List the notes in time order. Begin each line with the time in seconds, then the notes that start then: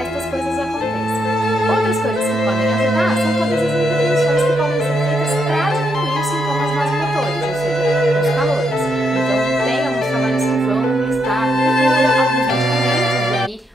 Already playing: E2 F4 E5 G#5
0.32 E4 G#5
0.79 A2 A4 C5 A5
1.25 C5
1.69 C5
2.15 A2 C5 E5
2.64 C5
3.08 C5 F5
3.50 D3 B4 C5 E5
3.96 C5
4.37 C5
4.59 D5
4.80 D3 A4 C5 E5
5.25 C5 F5
5.49 G5
5.70 C5 A5
5.95 C6
6.14 D3 G#4 B5
6.59 G#4
6.80 A5
7.01 G#4 G#5
7.22 F5
7.40 D3 G#4 B4 E5
7.85 G#4
8.26 G#4 F5
8.70 C3 A4 E5
9.16 A4 C5
9.59 G4 A4
10.00 C3 A4 D5
10.41 A4
10.83 A4 B4
11.24 C3 A4 C5 A5
11.67 A4
12.08 A4
12.48 B2 G4 D5 F5
12.91 G4
13.33 G4 G5